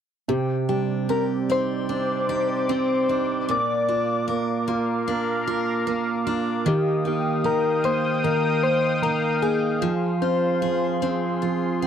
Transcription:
0.27 grand piano C3, steel-string acoustic guitar C3, soft synth lead G4, analog synth pad C5 D5 D6
0.69 grand piano G3, steel-string acoustic guitar D4, soft synth lead G4
1.09 grand piano C4, steel-string acoustic guitar G4, soft synth lead A#4
1.49 steel-string acoustic guitar C4, grand piano D#4, soft synth lead C5
1.89 grand piano C4, steel-string acoustic guitar D4
2.29 grand piano D#4, steel-string acoustic guitar G4
2.69 grand piano C4, steel-string acoustic guitar C4, soft synth lead C5
3.09 steel-string acoustic guitar D4, grand piano D#4
3.48 steel-string acoustic guitar A#2, grand piano A#3, analog synth pad A#4 F5, soft synth lead D5
3.88 steel-string acoustic guitar D4, grand piano F4
4.28 grand piano A#3, steel-string acoustic guitar A#4
4.68 steel-string acoustic guitar A#3, grand piano F4
5.08 grand piano A#3, steel-string acoustic guitar D4
5.47 grand piano F4, steel-string acoustic guitar A#4
5.87 grand piano A#3, steel-string acoustic guitar A#3
6.27 steel-string acoustic guitar D4, grand piano F4
6.66 grand piano D#3, steel-string acoustic guitar D#3, soft synth lead G4, analog synth pad F5 G5 D#6
7.05 grand piano A#3, steel-string acoustic guitar D#4, soft synth lead G4
7.44 grand piano D#3, steel-string acoustic guitar G4, soft synth lead A#4
7.84 steel-string acoustic guitar A#3, grand piano A#3, soft synth lead C5
8.24 grand piano D#3, steel-string acoustic guitar D#4, soft synth lead A#4
8.63 grand piano A#3, soft synth lead C5
9.02 grand piano D#3, steel-string acoustic guitar A#3, soft synth lead A#4
9.42 grand piano A#3, steel-string acoustic guitar D#4, soft synth lead G#4
9.82 grand piano F3, steel-string acoustic guitar F3, analog synth pad G#4 C6
10.22 grand piano C4, steel-string acoustic guitar F4, soft synth lead C5
10.62 grand piano F3, steel-string acoustic guitar G#4
11.02 steel-string acoustic guitar C4, grand piano C4
11.42 grand piano F3, steel-string acoustic guitar F4
11.82 grand piano C4 G5, steel-string acoustic guitar G#4

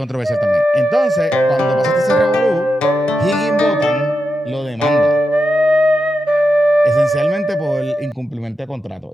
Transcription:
0.24 shakuhachi D#5
0.32 shakuhachi D5
1.32 koto C3, shakuhachi C5
1.59 koto G3
1.84 koto C4
2.10 koto D4
2.34 koto G4
2.81 koto D3, shakuhachi D5
3.08 koto A3
3.32 koto D4
3.59 koto D#4
3.82 koto A4
4.81 koto D3, shakuhachi D5
5.31 shakuhachi D5
5.43 shakuhachi D#5
6.26 shakuhachi D5

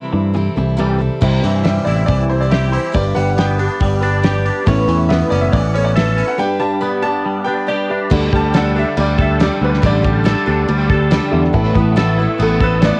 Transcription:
Already playing: steel-string acoustic guitar C3 E3 G3 C4 E4 A4, grand piano E4
0.13 picked electric bass G2, clean electric guitar C3 E3
0.34 clean electric guitar C3 E3, steel-string acoustic guitar G3 C4 E4 A4
0.56 picked electric bass C2, clean electric guitar C3 E3, steel-string acoustic guitar G3 C4 E4 A4
0.77 steel-string acoustic guitar C3 E3 G3 C4 E4 A4
0.98 clean electric guitar C3 E3, steel-string acoustic guitar G3 C4 E4 A4
1.21 picked electric bass C2, steel-string acoustic guitar C3 E3 G3 C4 E4 C5, kick, crash
1.42 picked electric bass G2, clean electric guitar E3, steel-string acoustic guitar G3 C4 E4 C5, open hi-hat
1.63 steel-string acoustic guitar G3 C4 E4 C5, grand piano E5, snare, open hi-hat
1.85 picked electric bass A1, steel-string acoustic guitar G3 C4 E4 C5, grand piano D5, open hi-hat
1.96 grand piano E5
2.06 picked electric bass C2, clean electric guitar E3, grand piano D5, kick, open hi-hat
2.28 steel-string acoustic guitar G3 C4 E4 C5, grand piano C5, open hi-hat
2.41 grand piano D5
2.50 steel-string acoustic guitar G3 C4 E4 C5, clean electric guitar G4, grand piano E5, snare, open hi-hat
2.72 clean electric guitar E4, grand piano C5, open hi-hat
2.92 picked electric bass G1, clean electric guitar G2, steel-string acoustic guitar G3 D4 G4 B4, grand piano D5, kick, open hi-hat
3.15 picked electric bass G1, clean electric guitar G3, steel-string acoustic guitar D4 G4 B4, grand piano F#5, open hi-hat
3.30 grand piano F#5
3.37 steel-string acoustic guitar G3 D4 G4 B4, clean electric guitar B3, grand piano G5, snare, open hi-hat
3.58 steel-string acoustic guitar D4 G4 B4, open hi-hat
3.80 picked electric bass G1, clean electric guitar G3, kick, open hi-hat
4.01 steel-string acoustic guitar D4 G4 B4, pedal steel guitar D5, open hi-hat
4.22 steel-string acoustic guitar G3 D4 G4 B4, snare, open hi-hat
4.45 clean electric guitar D4, open hi-hat
4.66 picked electric bass A1, steel-string acoustic guitar A2 E3 B3 C#4 E4 B4, upright piano A4 B4 C#5, pedal steel guitar C#5, kick, open hi-hat
4.87 picked electric bass E2, clean electric guitar E3, steel-string acoustic guitar B3 C#4 E4 B4, open hi-hat
5.09 steel-string acoustic guitar B3 C#4 E4 B4, grand piano E5, snare, open hi-hat
5.30 picked electric bass F#1, steel-string acoustic guitar C#4 E4 B4, grand piano D5, open hi-hat
5.34 steel-string acoustic guitar B3
5.41 grand piano E5
5.52 picked electric bass A1, clean electric guitar E3, grand piano D5, kick, open hi-hat
5.74 steel-string acoustic guitar B3 C#4 E4 B4, upright piano A4 B4 C#5, grand piano C#5, open hi-hat
5.84 grand piano D5
5.95 steel-string acoustic guitar B3 C#4 E4, clean electric guitar A4, grand piano E5, snare, open hi-hat
6.00 steel-string acoustic guitar B4
6.17 clean electric guitar C#4, open hi-hat
6.28 grand piano F#5
6.38 clean electric guitar G2, steel-string acoustic guitar G3 D4 G4 B4, upright piano G4 B4 D5, grand piano G5
6.59 clean electric guitar G3, steel-string acoustic guitar D4 G4 B4, grand piano A5
6.81 steel-string acoustic guitar G3 D4 G4 B4, clean electric guitar B3, grand piano B5
7.02 steel-string acoustic guitar D4 G4 B4, grand piano A5
7.25 clean electric guitar G3
7.44 steel-string acoustic guitar D4 G4 B4, grand piano G5
7.67 steel-string acoustic guitar G3 D4 G4 B4, grand piano D5
7.90 clean electric guitar D4, upright piano G4 B4 E5
8.10 picked electric bass D2, steel-string acoustic guitar D3 G3 D4 G4 A4, upright piano D4 G4 A4 D5, kick, crash
8.31 picked electric bass D2, clean electric guitar G3, steel-string acoustic guitar D4 G4 A4, kick
8.35 grand piano A5
8.53 steel-string acoustic guitar D3 G3 D4 G4 A4, grand piano F#5, snare, crash
8.76 steel-string acoustic guitar D4 G4 A4, grand piano E5
8.97 picked electric bass D2, steel-string acoustic guitar G3 D4 G4 A4, grand piano D5, crash
9.18 steel-string acoustic guitar D4 G4 A4, grand piano E5, kick
9.40 steel-string acoustic guitar D3 G3 D4 G4 A4, grand piano D5, snare, crash
9.62 picked electric bass D2, clean electric guitar D3, grand piano B4
9.74 snare
9.82 picked electric bass A1, steel-string acoustic guitar D3 G3 D4 G4 A4, kick, crash
9.86 grand piano D5
10.03 clean electric guitar G3, steel-string acoustic guitar D4 G4 A4, kick
10.24 steel-string acoustic guitar D3 G3 D4 G4 A4, snare, crash
10.46 picked electric bass D2, steel-string acoustic guitar D4 G4 A4
10.68 picked electric bass D2, steel-string acoustic guitar G3 D4 G4 A4, crash
10.90 steel-string acoustic guitar D4 G4 A4, kick
11.11 steel-string acoustic guitar D3 G3 D4 G4 A4, snare, crash
11.31 picked electric bass E2, clean electric guitar D3, upright piano D4 G4 A4 E5
11.45 snare
11.53 picked electric bass A1, steel-string acoustic guitar A2 E3 A3 E4 A4 B4, upright piano B3 A4 B4 E5, kick, crash
11.74 picked electric bass A1, clean electric guitar B3, steel-string acoustic guitar E4 A4 B4, kick
11.78 steel-string acoustic guitar A3
11.96 steel-string acoustic guitar A2 E3 A3 E4 A4 B4, snare, crash
12.18 steel-string acoustic guitar A3 E4 A4 B4
12.38 picked electric bass A1, steel-string acoustic guitar A3 E4 A4 B4, clean electric guitar B3, crash
12.42 grand piano A4
12.60 steel-string acoustic guitar A3 E4 A4 B4, grand piano B4, kick
12.81 steel-string acoustic guitar A2 E3 A3 E4 A4 B4, clean electric guitar B3, grand piano C#5, snare, crash
12.85 grand piano D5

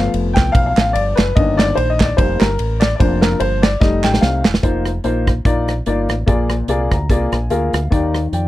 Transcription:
Already playing: upright piano F3 A3 B3 F5
0.14 fingered electric bass F1, ride
0.33 fingered electric bass C2, upright piano G5, kick, snare, clap, ride
0.52 fingered electric bass B1, upright piano F5, kick, ride
0.66 upright piano F5
0.77 fingered electric bass A1, upright piano F5, snare, clap, ride
0.93 fingered electric bass G1, upright piano D5, ride
1.15 fingered electric bass F#1, upright piano B4, snare, clap, ride
1.36 fingered electric bass G1, upright piano D#3 A#3 D4 D#5, kick, ride
1.57 upright piano D5, snare, clap, ride
1.75 fingered electric bass A#1, upright piano C5, ride
1.90 upright piano D#5
2.00 upright piano D5, kick, snare, clap, ride
2.17 fingered electric bass F1, upright piano G3 A#3 D#4 C5, kick, ride
2.40 fingered electric bass G1, upright piano A#4, snare, clap, ride
2.59 fingered electric bass A1, ride
2.80 upright piano D5, snare, clap, ride
2.96 upright piano C5 D5
3.00 fingered electric bass F1, upright piano F3 A#3 D4, kick, ride
3.21 upright piano A#4, snare, clap, ride
3.40 fingered electric bass G1, upright piano C5, ride
3.62 upright piano D5, snare, clap, ride
3.80 fingered electric bass F1, upright piano G3 A3 D#4 D#5, kick, snare
4.03 fingered electric bass A1, upright piano G5, snare, clap
4.14 snare
4.21 fingered electric bass C2, upright piano F5, snare
4.45 fingered electric bass E1, snare, clap
4.54 snare
4.63 fingered electric bass F1, upright piano A#3 D#4 F4 C5, kick, closed hi-hat
4.85 cross-stick, closed hi-hat
5.04 fingered electric bass A#1, upright piano A#3 D#4 F4 C5, closed hi-hat
5.27 kick, cross-stick, closed hi-hat
5.45 fingered electric bass A#1, upright piano A#3 D#4 F4 D5, kick, closed hi-hat
5.68 cross-stick, closed hi-hat
5.86 fingered electric bass G1, upright piano A#3 D#4 F4 D5, closed hi-hat
6.09 fingered electric bass A1, cross-stick, closed hi-hat
6.26 fingered electric bass A#1, upright piano A#2 A#3 F4 G#4 D5, kick, closed hi-hat
6.50 cross-stick, closed hi-hat
6.68 fingered electric bass C2, upright piano A#3 F4 G#4 D5, closed hi-hat
6.91 fingered electric bass D2, upright piano A#5, kick, cross-stick, closed hi-hat
7.10 fingered electric bass C2, upright piano A#3 F4 G#4 D5 G#5, kick, closed hi-hat
7.32 fingered electric bass A#1, cross-stick, closed hi-hat
7.50 fingered electric bass D2, upright piano A#3 F4 G#4 A#4 F5, closed hi-hat
7.73 fingered electric bass D2, cross-stick, closed hi-hat
7.90 fingered electric bass D#2, upright piano D#3 A#3 D#4 G4 D5, kick, closed hi-hat
8.14 cross-stick, closed hi-hat
8.32 fingered electric bass F2, upright piano D5 G5, closed hi-hat

